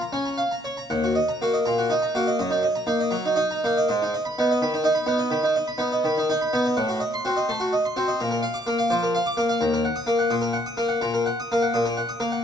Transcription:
harpsichord
0.01 A#5
0.13 C#4 G#5
0.26 A#5
0.38 F5
0.51 A#5
0.64 C#5
0.77 A#5
0.90 D#2 F#5
1.04 F#4
1.15 D#5
1.28 A#5
1.42 A#3 F#4
1.54 D#5
1.65 A#2 A#5
1.78 F#4
1.90 D#4 D#5
2.02 A#5
2.15 A#3 F#4
2.27 D#5
2.39 F#2 D#5
2.51 D#4
2.63 D#5
2.75 A#5
2.87 A#3 D#4
3.00 D#5
3.11 F#3 A#5
3.26 D#4
3.36 D#4 D#5
3.51 A#5
3.64 A#3 D#4
3.77 D#5
3.89 G#2 D#5
4.02 D#4
4.14 D#5
4.25 B5
4.38 B3 D#4
4.51 D#5
4.62 D#3 B5
4.74 D#4
4.84 D#4 D#5
4.95 B5
5.06 B3 D#4
5.19 D#5
5.31 D#3 B5
5.43 D#4
5.56 D#5
5.68 B5
5.78 B3 D#4
5.92 D#5
6.04 D#3 B5
6.18 D#4
6.30 D#4 D#5
6.42 B5
6.53 B3 D#4
6.66 D#5
6.77 A2 F#5
6.89 F#4
7.00 D#5
7.14 C6
7.25 C4 F#4
7.37 D#5
7.49 A3 C6
7.60 F#4
7.73 D#5
7.85 C6
7.96 C4 F#4
8.08 D#5
8.20 A#2 A#5
8.31 A#4
8.43 F5
8.54 D6
8.67 A#3 A#4
8.79 F5
8.90 F3 D6
9.03 A#4
9.15 F5
9.26 D6
9.37 A#3 A#4
9.49 F5
9.61 D#2 A#5
9.74 A#4
9.85 F#5
9.96 D#6
10.07 A#3 A#4
10.19 F#5
10.30 A#2 D#6
10.42 A#4
10.53 F#5
10.66 D#6
10.77 A#3 A#4
10.89 F#5
11.01 A#2 A#5
11.14 A#4
11.26 F#5
11.40 D#6
11.52 A#3 A#4
11.62 F#5
11.74 A#2 D#6
11.86 A#4
11.97 F#5
12.09 D#6
12.20 A#3 A#4
12.32 F#5

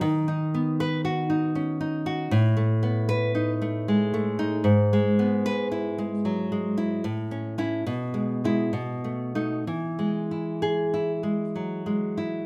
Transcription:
nylon-string guitar
0.01 D#3
0.28 D#4
0.54 B3
0.80 B4
1.05 F#4
1.30 D#4
1.55 C#4
1.81 D#4
2.06 F#4
2.31 A2
2.57 A3
2.83 B3
3.09 B4
3.35 D#4
3.62 A3
3.88 G#3
4.14 A3
4.39 D#4
4.64 G#2
4.93 G#3
5.19 B3
5.46 B4
5.72 E4
5.98 G#3
6.25 F#3
6.52 G#3
6.77 E4
7.04 A2
7.31 C#4
7.58 C#4 E4
7.87 B2
8.14 G#3
8.44 G#3 E4
8.73 B2
9.04 A3
9.35 A3 D#4
9.67 E3
9.99 G#3
10.31 E4
10.62 G#4
10.94 E4
11.23 G#3
11.55 F#3
11.86 G#3
12.17 E4

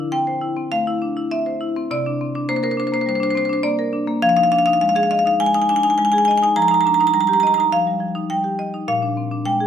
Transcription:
marimba
Already playing: D3 E4
0.12 C4 G5
0.27 C5
0.41 E4
0.56 C4
0.72 A3 F5
0.87 E4
1.02 D4
1.17 E4
1.31 C4 E5
1.46 C5
1.61 E4
1.76 C4
1.91 C3 D5
2.06 D4
2.21 C4
2.35 D4
2.49 A#3 C5
2.56 C5
2.63 A#4 C5
2.71 C5
2.77 D4 C5
2.87 C5
2.92 A#3 C5
3.01 C5
3.06 G3 C5
3.15 C5
3.20 D4 C5
3.31 C5
3.35 C4 C5
3.45 C5
3.49 D4 C5
3.63 A#3 D5
3.79 A#4
3.93 D4
4.07 A#3
4.22 F3 F5
4.29 F5
4.37 D#4 F5
4.44 F5
4.52 D4 F5
4.59 F5
4.66 D#4 F5
4.73 F5
4.81 G#3 F5
4.89 F5
4.96 G#4 F5
5.03 F5
5.11 D#5 F5
5.19 F5
5.26 D#4 F5
5.40 G#3 G#5
5.46 G#5
5.54 D#4 G#5
5.62 G#5
5.69 D4 G#5
5.76 G#5
5.83 D#4 G#5
5.90 G#5
5.98 G#3 G#5
6.05 G#5
6.12 G#4 G#5
6.18 G#5
6.25 D#5 G#5
6.31 G#5
6.38 G#5
6.43 D#4 G#5
6.56 F3 A#5
6.62 A#5
6.68 D#4 A#5
6.74 A#5
6.81 A#5
6.86 D4 A#5
6.94 A#5
7.00 D#4 A#5
7.07 A#5
7.14 G3 A#5
7.21 A#5
7.27 G4 A#5
7.33 A#5
7.40 D#5 A#5
7.47 A#5
7.54 D#4 A#5
7.60 A#5
7.72 F3 F5
7.87 G3
8.00 F3
8.15 D#4
8.30 G3 G5
8.44 G4
8.59 D#5
8.74 D#4
8.88 A#2 F5
9.02 D4
9.17 C4
9.31 D4
9.45 G#3 G5
9.60 G#4

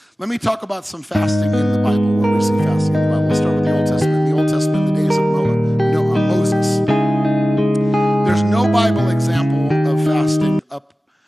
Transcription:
clean electric guitar
1.15 G#2 D#4
1.53 B3
1.87 G#3
2.24 A#4
2.59 D#3
2.95 D#4
3.31 G#3 B3
3.67 D#4
4.01 D#3 G4
4.38 D#4
4.74 G3
5.10 A#4
5.45 A#2
5.80 G4
6.15 G3 D#4
6.52 G4
6.88 C#3 G#3 D#4 E4 G#4
7.25 D#4
7.58 G#3
7.94 G#4
8.28 G#2
8.64 E4
8.98 B2
9.35 C#3
9.70 D#3 G4
10.06 D#4
10.41 G3

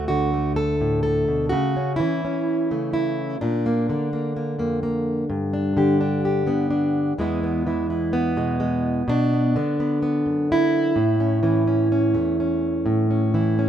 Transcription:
steel-string acoustic guitar
Already playing: D2 A3
0.08 D3 F#4
0.34 A3
0.56 A4
0.81 A2
1.03 A2 A4
1.28 B2
1.49 C#3 F#4
1.76 C#4
1.96 E3 E4
2.25 C#4
2.71 C#3 A3
2.93 E4
3.41 A#2 D4
3.66 A#3
3.89 D3 A#3
4.13 A#3
4.37 A#3
4.59 F2 A#3
4.83 A#3
5.30 G2
5.53 D4
5.77 D3 G4
6.01 D4
6.25 G4
6.46 D3 B3
6.70 D4
7.18 E2 E3 G#3 B3 E4
7.43 B3
7.67 E3 E4
7.90 E4
8.13 B3
8.37 B2 G#3
8.60 G#3
9.08 B2 D4
9.33 B3
9.56 D3 B3
9.80 B3
10.03 B3
10.26 F#2
10.52 E4
10.96 A2
11.20 C#4
11.43 E3 C#4
11.67 C#4
11.92 C#4
12.14 E2 A3
12.40 C#4
12.86 A2
13.11 C#4
13.34 E3 E4
13.59 C#4

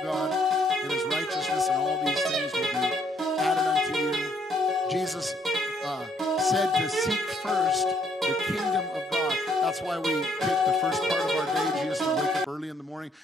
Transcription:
sitar
Already playing: C#5
0.12 D#4
0.31 F#4
0.50 F#4
0.70 G#4
0.89 A#4
1.10 G#4
1.29 C#5
1.42 G#4
1.48 F#4
1.66 C#5
1.86 C#5
2.06 G#4
2.16 C#5
2.25 D#5
2.33 C#5
2.53 A#4
2.62 G#4
2.74 F#4
2.82 G#4
2.91 C#5
3.19 D#4
3.38 F#4
3.57 F#4
3.75 G#4
3.93 A#4
4.12 G#4
4.50 F#4
4.68 C#5
5.06 C#5
5.25 C#5
5.45 A#4
5.54 G#4
5.81 C#5
6.00 C#5
6.19 D#4
6.38 F#4
6.55 F#4
6.74 G#4
6.92 A#4
7.10 G#4
7.28 C#5
7.47 F#4
7.66 C#5
7.86 C#5
8.03 C#5
8.22 A#4
8.39 G#4
8.57 F#4
8.77 C#5
8.94 C#5
9.12 A#4
9.29 G#4
9.47 F#4
9.67 C#5
9.85 C#5
10.04 A#4
10.22 G#4
10.39 F#4 C#5
10.48 C#5
10.56 C#5
10.65 C#5
10.74 C#5
10.83 C#5
10.92 G#4
11.02 A#4
11.10 C#5
11.19 G#4
11.28 A#4
11.37 G#4
11.47 F#4
11.55 G#4
11.65 F#4
11.73 C#4
11.81 C#5
11.90 C#5
11.99 D#4
12.17 F#4
12.26 C#5
12.35 F#4

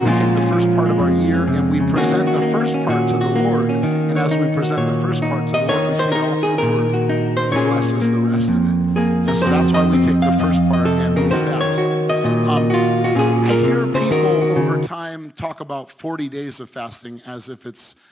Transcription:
hollow-body jazz guitar
0.05 A#2 F3 G#3 C#4 F4
0.37 C#4
0.52 F3
0.86 G#3
0.99 F2
1.34 C#4
1.48 C3
1.80 C#3
1.96 D#3 A#3 C#4 F#4
2.27 F#4
2.42 A#3
2.74 C#4
2.88 A#2 F#4
3.21 F#4
3.36 A#3
3.69 C#4
3.83 D#3
4.16 C#5
4.31 D#4
4.63 F#4
4.77 A#2 C#5
5.22 D#4
5.54 D#5
5.69 D#3 C#5
5.99 C5
6.12 D#4 A#4
6.43 G#4
6.58 A#4
6.62 A#2
6.93 F#4
7.09 D#4
7.37 C5
7.52 A#2 A#3 C#4 C#5
7.56 G#4
8.02 A#3
8.48 F2
8.96 A#3 G#4
9.28 A#4
9.42 F2 C5
9.46 C4 F#4
9.74 D#5
9.93 C4
10.22 F5
10.40 F2 D#5
10.73 D#5
10.85 C3 A4
11.16 C#3 A#4
11.31 D#3 F#4 C5
11.61 C#5
11.78 F#4
12.09 D#5
12.24 A#2 D#5
12.57 D#5
12.70 F4 F#4
13.04 F#4
13.15 A#2 C#4 F4 G#4
13.50 A#4
13.63 C3
13.94 C#3 C5
14.11 D#3 F#4 A#4
14.42 F#4
14.56 C#3

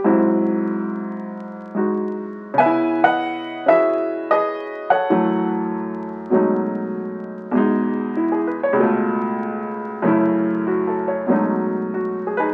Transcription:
grand piano
Already playing: G4
0.04 G#2 F#3 C4 E4
1.75 G#3 D#4 F#4
2.54 C#3
2.58 B3 B4 E5 G#5
2.66 E4
3.04 B4 D#5 F#5
3.66 C#4 E4 F#4 G#4 B4 E5
4.31 G#4 B4 D#5
4.90 A4 C#5 F#5
5.10 F#2 E3 F#3 A3
6.30 B2 F#3 G#3 A3 C#4
6.35 D#4
7.51 E2 B2 G#3
7.57 D#4
8.17 E4
8.32 G#4
8.47 B4
8.63 C#5
8.73 C#2 B2
8.80 A3 F4
10.02 F#2 C#3 A3
10.07 E4
10.67 F#4
10.87 A4
11.08 C#5
11.27 B2 F#3 G#3 A3
11.31 C#4 D#4
11.94 F#4
12.27 G#4
12.37 D#4 G#4 B4

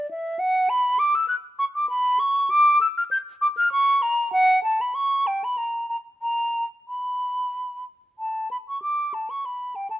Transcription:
flute
Already playing: D5
0.11 E5
0.39 F#5
0.70 B5
0.99 D6
1.15 E6
1.28 F#6
1.59 C#6
1.75 D6
1.89 B5
2.19 C#6
2.50 D6
2.81 E6
2.97 F6
3.11 G6
3.41 D6
3.57 F6
3.72 C#6
4.02 A#5
4.33 F#5
4.63 A5
4.81 B5
4.95 C#6
5.27 G5
5.44 B5
5.58 A#5
5.89 A#5
6.22 A#5
6.88 B5
8.19 A5
8.51 B5
8.68 C#6
8.82 D6
9.14 A5
9.30 C#6
9.45 B5
9.76 G5
9.90 A5

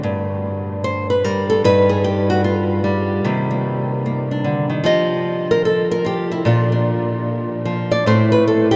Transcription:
nylon-string guitar
0.03 G2
0.84 C5
1.10 B4
1.24 G3 A#4
1.50 A4
1.64 G2 G3 D#4 B4
1.89 G#4
2.04 G4
2.30 F#4
2.44 F4
2.84 G3
3.24 C3 D#3 A#3
3.51 A#3
4.06 A#3
4.31 D4
4.44 D3
4.70 D#3
4.84 F3 F4 G4 D#5
5.51 A#4
5.65 A4
5.91 A#4
6.05 F4 G4
6.32 E4
6.45 A#2 F3 D4 F4
6.72 D4
7.65 F3
7.92 D5
8.06 A2 A3 C4 E4 C5
8.32 B4
8.48 A4
8.71 G4

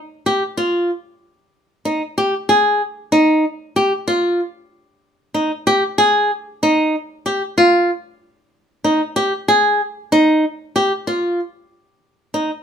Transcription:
nylon-string guitar
0.26 G4
0.57 F4
1.85 D#4
2.18 G4
2.49 G#4
3.12 D#4
3.76 G4
4.08 F4
5.34 D#4
5.67 G4
5.98 G#4
6.63 D#4
7.26 G4
7.58 F4
8.84 D#4
9.16 G4
9.48 G#4
10.12 D#4
10.76 G4
11.07 F4
12.34 D#4

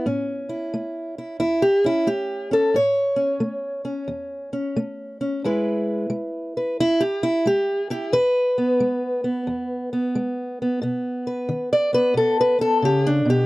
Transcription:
steel-string acoustic guitar
0.06 A2 C#4
0.49 E4
0.74 A3
1.18 E4
1.40 E2 E4
1.62 G4
1.84 C#4 E4
2.07 A3 G4
2.51 C#4 A4
2.74 A2 C#5
3.16 C#4
3.40 A3
3.85 C#4
4.08 E2
4.53 C#4
4.76 A3
5.21 C#4
5.44 E2 G#3 E4 B4
6.10 G#3
6.57 B4
6.80 E2 E4
7.00 G4
7.23 E4
7.46 G#3 G4
7.90 E4 G4
8.13 E2 B4
8.58 B3
8.80 G#3
9.24 B3
9.47 E2
9.93 B3
10.15 G#3
10.62 B3
10.82 B2 B3
11.27 B4
11.49 D#3
11.73 D5
11.93 B3 B4
12.14 B2 A4
12.41 B4
12.59 B3 A4
12.82 C#3 G4
13.07 D4
13.25 B2
13.30 G4

